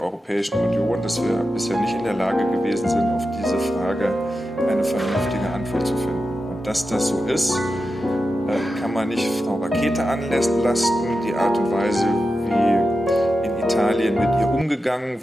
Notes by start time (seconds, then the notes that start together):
0.52 A#1 C#5
1.16 A#3 C4 F4 A#4
1.74 G#5
2.30 A#3 C4 F4 A#4 G5
2.84 D#2 F5
3.43 A#3 C4 G4 A#4 D#5
4.00 C5
4.58 A#3 C4 G4 A#4 C#5
5.15 B1 D#5
5.73 A3 C#4 F#4 B4
6.91 A3 C#4 F#4 B4
7.49 F#2 A5 C#6
7.55 F#6 B6
8.02 A3 C#4 F#4 B4
9.16 A3 C#4 F#4 B4
9.71 D#2 D#5
10.30 G3 A#3 F4 A#4
10.83 A#5
11.39 G3 A#3 F4 A#4 G#5
11.95 A#2 G5
12.51 G3 A#3 F4 A#4 F5
13.07 C#5
13.62 G3 A#3 F4 A#4 D#5
14.16 C2 F5